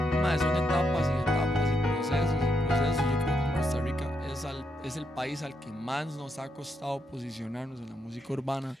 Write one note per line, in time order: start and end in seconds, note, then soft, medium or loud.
0.00 1.28 D#3 medium
0.00 0.11 B3 medium
0.00 0.12 F#4 medium
0.00 0.12 D#5 medium
0.00 1.27 F#5 medium
0.11 0.36 D#2 medium
0.11 0.38 B3 medium
0.11 0.38 F#4 medium
0.11 0.38 D#5 medium
0.40 0.64 D#2 medium
0.40 0.67 B3 loud
0.40 0.67 F#4 medium
0.40 0.67 D#5 loud
0.69 0.93 D#2 medium
0.69 0.95 B3 medium
0.69 0.96 F#4 medium
0.69 0.96 C#5 loud
0.97 1.21 F#1 medium
0.97 1.24 B3 medium
0.97 1.24 F#4 medium
0.97 1.24 D#5 medium
1.26 1.50 G#1 medium
1.26 2.08 G#2 medium
1.26 1.53 B3 medium
1.26 1.53 G#4 medium
1.26 1.53 F#5 medium
1.55 1.90 G#1 medium
1.55 1.81 B3 medium
1.55 1.81 G#4 medium
1.55 1.82 F#5 medium
1.83 2.10 B3 medium
1.83 2.10 G#4 medium
1.83 2.10 A#4 medium
2.11 2.36 G#1 medium
2.11 2.38 B3 medium
2.11 2.38 G#4 medium
2.11 2.39 F5 medium
2.41 2.64 G#1 medium
2.41 2.67 B3 medium
2.41 2.67 G#4 medium
2.41 2.68 F#5 medium
2.69 2.93 G#1 medium
2.69 2.96 B3 medium
2.69 2.96 G#4 medium
2.69 2.96 F5 medium
2.98 3.21 G#1 medium
2.98 3.24 B3 medium
2.98 3.25 G#4 medium
2.98 3.25 G#5 medium
3.27 3.50 C#2 medium
3.27 3.53 B3 medium
3.27 3.53 G#4 medium
3.27 3.53 F#5 medium
3.53 7.30 D#2 medium
3.53 7.29 C#4 medium
3.53 7.30 F#4 medium
3.53 7.31 D#5 medium